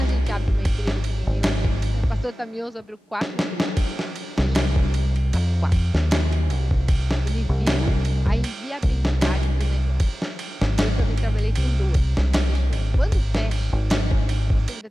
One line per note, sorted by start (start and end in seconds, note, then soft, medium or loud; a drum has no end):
0.00 0.28 C2 medium
0.09 ride soft
0.26 1.23 G#1 loud
0.26 ride medium
0.48 kick medium
0.65 kick loud
0.65 ride medium
0.88 snare soft
1.04 ride medium
1.27 2.19 G#1 loud
1.43 snare loud
1.43 ride medium
1.65 kick medium
1.82 ride medium
2.04 kick medium
3.21 snare medium
3.39 snare medium
3.60 snare medium
3.77 kick loud
3.77 ride medium
3.99 snare soft
4.16 ride medium
4.38 5.31 C2 loud
4.38 snare medium
4.55 snare loud
4.55 ride medium
4.76 kick medium
4.94 ride medium
5.16 ride soft
5.33 5.90 F2 medium
5.33 ride medium
5.72 kick medium
5.72 ride medium
5.94 6.51 D#2 medium
5.94 snare soft
6.11 snare loud
6.11 ride medium
6.33 ride soft
6.50 7.46 C2 loud
6.50 ride medium
6.71 kick loud
6.88 kick loud
6.88 ride medium
7.11 snare medium
7.27 ride medium
7.49 8.42 C2 loud
7.67 snare loud
7.67 ride medium
7.88 kick medium
8.05 ride medium
8.26 kick medium
8.44 ride medium
8.82 9.97 C2 medium
8.82 kick medium
8.82 ride medium
9.05 snare medium
9.21 snare loud
9.21 ride medium
9.43 ride soft
9.61 ride medium
10.00 kick loud
10.00 ride medium
10.22 snare soft
10.39 ride medium
10.61 11.54 G#1 loud
10.61 snare medium
10.78 snare loud
10.78 ride medium
10.99 kick medium
11.17 ride medium
11.39 ride soft
11.55 12.13 C2 medium
11.55 ride medium
11.94 kick medium
11.94 ride medium
12.17 12.74 C2 medium
12.17 snare soft
12.33 snare loud
12.33 ride medium
12.55 ride soft
12.73 13.69 G#1 loud
12.73 ride medium
12.94 kick medium
13.12 kick loud
13.12 ride medium
13.35 snare soft
13.51 ride medium
13.73 14.65 G#1 loud
13.90 snare loud
13.90 ride medium
14.11 kick loud
14.29 ride medium
14.50 kick medium
14.68 ride medium